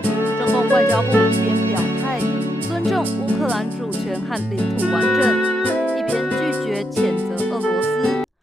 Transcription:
0.04 nylon-string guitar D3 F#3 A3 C#4, violin section A3 F#4 C#5, shaker
0.08 alto saxophone A4
0.26 shaker
0.46 nylon-string guitar F#3 A3 C#4, shaker
0.69 alto saxophone C#5, shaker
0.89 nylon-string guitar A2, shaker
0.95 alto saxophone B4
1.11 nylon-string guitar F#3 A3 C#4, alto saxophone A4, shaker
1.33 shaker
1.56 shaker
1.76 nylon-string guitar D3 F#3 A3 C#4, shaker
1.98 shaker
2.19 nylon-string guitar F#3 A3 C#4, shaker
2.41 shaker
2.62 nylon-string guitar A2, shaker
2.84 nylon-string guitar F#3 A3 C#4, shaker
3.05 shaker
3.28 nylon-string guitar F#3 A3 C#4, shaker
3.49 nylon-string guitar D3, shaker
3.71 shaker
3.93 nylon-string guitar F#3 A3 C#4, shaker
4.14 shaker
4.36 nylon-string guitar A2, shaker
4.58 nylon-string guitar F#3 A3 C#4, shaker
4.79 alto saxophone F#4, shaker
5.01 nylon-string guitar C4 B4, shaker
5.22 nylon-string guitar A3, shaker
5.44 shaker
5.64 nylon-string guitar C4 G4 B4, shaker
5.70 alto saxophone E4
5.88 shaker
6.08 nylon-string guitar D3 C4 F#4 B4, shaker
6.12 alto saxophone F#4
6.31 nylon-string guitar C4 F#4 B4, shaker
6.53 shaker
6.75 shaker
6.96 nylon-string guitar G3 B3 F#4 A4, shaker
7.18 shaker
7.38 nylon-string guitar B3 F#4 A4, shaker
7.60 alto saxophone A4, shaker
7.82 nylon-string guitar D3, shaker
8.03 nylon-string guitar B3 F#4 A4, alto saxophone G4, shaker

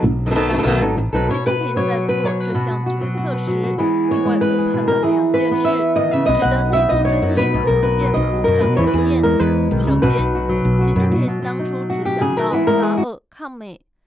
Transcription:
0.02 fretless electric bass B1, muted nylon-string guitar stroke
0.26 nylon-string guitar D#3 F#3 B3 D#4 A4
0.30 nylon-string guitar D#3 F#3 B3 D#4 A4
0.35 nylon-string guitar B2 D#3 F#3 B3 D#4 A4
0.53 nylon-string guitar D#3 F#3 B3 D#4 A4
0.57 nylon-string guitar D#3 F#3 B3 D#4 A4
0.62 fretless electric bass B1, nylon-string guitar D#3 F#3 B3 D#4 A4
0.66 nylon-string guitar B2 D#3 F#3 B3 D#4 A4
0.81 fretless electric bass G#1, nylon-string guitar F#3 B3 D#4 A4
0.97 fretless electric bass A1, muted nylon-string guitar stroke
1.12 fretless electric bass B1, nylon-string guitar F#3 B3 D#4 A4 B4
1.28 nylon-string guitar B2 C#5
1.47 nylon-string guitar B4
1.61 nylon-string guitar F#4
1.76 nylon-string guitar F#3 C#5
1.92 nylon-string guitar F#4
2.09 nylon-string guitar B4
2.24 nylon-string guitar F#3 C#5
2.40 nylon-string guitar B4
2.54 nylon-string guitar B2 F#4
2.71 nylon-string guitar F#4
2.86 nylon-string guitar F#4
3.01 nylon-string guitar F#3
3.17 nylon-string guitar F#4
3.33 nylon-string guitar B4
3.47 nylon-string guitar F#3
3.64 nylon-string guitar F#4
3.78 nylon-string guitar E3 G#3 B3 G#4
4.11 nylon-string guitar C#5
4.25 nylon-string guitar G#3
4.41 nylon-string guitar B4
4.58 nylon-string guitar G#4
4.73 nylon-string guitar B2
4.88 nylon-string guitar A#4
5.03 nylon-string guitar E3 G#4
5.34 nylon-string guitar B4
5.51 nylon-string guitar B3
5.64 nylon-string guitar E5
5.96 nylon-string guitar D#3 D#5
6.11 nylon-string guitar C#3 E5
6.26 fretless electric bass B1, nylon-string guitar B3 D#5
6.42 fretless electric bass B1, nylon-string guitar F#5
6.73 nylon-string guitar D#4 E5
6.89 fretless electric bass B1, nylon-string guitar D#5
7.05 nylon-string guitar C#5
7.22 fretless electric bass F#2, nylon-string guitar F#3
7.37 fretless electric bass B2, nylon-string guitar B4
7.54 fretless electric bass B1, nylon-string guitar B2 D#4
7.67 fretless electric bass B1, nylon-string guitar A#4
7.83 nylon-string guitar B4
8.01 nylon-string guitar F#3
8.14 fretless electric bass B1, nylon-string guitar D#5
8.33 nylon-string guitar F#4
8.44 fretless electric bass F#2, nylon-string guitar F#3 A#4
8.60 fretless electric bass B2, nylon-string guitar B4
8.77 fretless electric bass E2, nylon-string guitar E3 C#5
8.87 nylon-string guitar B4
8.93 fretless electric bass E2, nylon-string guitar G#4
8.98 nylon-string guitar G#4
9.23 nylon-string guitar G#3 A#4
9.40 fretless electric bass E2, nylon-string guitar B4
9.71 fretless electric bass B1, nylon-string guitar D#3
9.86 fretless electric bass C#2, nylon-string guitar C#3
10.02 fretless electric bass B1, nylon-string guitar B2 F#3 D#4 F#4 B4
10.19 fretless electric bass B1
10.35 nylon-string guitar F#4
10.49 nylon-string guitar F#3
10.65 fretless electric bass B1
10.81 nylon-string guitar F#4
10.96 fretless electric bass F#2, nylon-string guitar B2
11.12 fretless electric bass B2, nylon-string guitar F#4
11.28 nylon-string guitar B2
11.42 nylon-string guitar F#3
11.59 nylon-string guitar D#4
11.90 nylon-string guitar F#4
12.05 nylon-string guitar G4
12.20 nylon-string guitar C#3 G#4
12.36 nylon-string guitar D#3 A#4
12.52 nylon-string guitar E3 G#3 B3 E4 B4
12.67 nylon-string guitar G#3 A#4
12.83 nylon-string guitar G#4
12.98 nylon-string guitar F#4

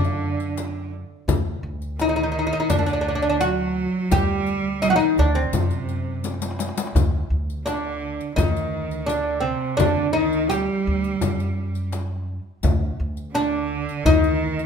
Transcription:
Already playing: upright bass F#2, cello D3, oud D4
0.05 riq
0.22 darbuka ka
0.40 riq
0.57 riq, darbuka tek, frame drum
0.93 darbuka ka
1.28 upright bass D2, riq, darbuka dum, frame drum
1.63 upright bass D2, darbuka ka
1.82 riq
1.99 cello D#3, oud D#4, riq, darbuka tek, frame drum
2.09 oud D#4
2.16 oud D#4, darbuka ka
2.23 oud D#4
2.32 oud D#4
2.39 oud D#4
2.47 oud D#4
2.52 oud D#4, riq
2.60 oud D#4
2.70 upright bass D2, cello D#3, oud D4, riq, darbuka dum, frame drum
2.79 oud D4
2.83 cello D3, oud D4
2.88 riq
2.93 oud D4
3.01 oud D4
3.06 oud D4, darbuka ka
3.15 oud D4
3.22 oud D4
3.30 oud D4
3.41 cello F#3, oud F#4, riq, darbuka tek, frame drum
3.77 darbuka ka
4.11 upright bass D2, cello G3, oud G4, riq, frame drum, darbuka dum
4.47 riq
4.66 darbuka ka
4.82 cello D#3, oud D#4, riq, darbuka tek, frame drum
4.90 oud F#4
4.96 oud D#4, riq
5.02 darbuka ka
5.18 upright bass D2, oud D4, riq
5.35 cello C3, oud C4, riq, darbuka ka
5.53 upright bass F#2, riq, frame drum, darbuka dum
5.71 riq
5.89 riq, darbuka ka
6.08 darbuka ka
6.24 riq, darbuka tek, frame drum
6.34 darbuka ka
6.42 riq, darbuka tek
6.51 darbuka ka
6.59 riq, darbuka tek
6.69 darbuka ka
6.77 riq, darbuka tek
6.87 darbuka ka
6.95 upright bass D2, riq, darbuka dum, frame drum
7.30 upright bass D2, darbuka ka
7.50 riq
7.66 cello D3, oud D4, riq, darbuka tek, frame drum
7.85 darbuka ka
8.21 riq
8.36 upright bass D2, cello D#3, oud D#4, riq, frame drum, darbuka dum
8.57 riq
8.74 darbuka ka
8.91 riq
9.06 cello D3, oud D4, riq, darbuka tek, frame drum
9.40 cello C3, oud C4, darbuka ka
9.77 upright bass D2, cello D3, oud D4, riq, darbuka dum, frame drum
10.13 cello D#3, oud D#4, darbuka ka
10.33 riq
10.49 cello G3, oud G4, riq, darbuka tek, frame drum
10.68 darbuka ka
10.87 upright bass D2
11.04 riq
11.21 upright bass F#2, riq, darbuka dum, frame drum
11.40 riq
11.58 darbuka ka
11.75 riq
11.92 riq, darbuka tek, frame drum
12.28 darbuka ka
12.63 upright bass D2, riq, darbuka dum, frame drum
13.00 upright bass D2, darbuka ka
13.17 riq
13.33 cello D3, oud D4, riq, darbuka tek, frame drum
13.52 darbuka ka
13.89 riq
14.04 upright bass D2, cello D#3, oud D#4, riq, darbuka dum, frame drum
14.24 riq
14.42 darbuka ka
14.59 riq

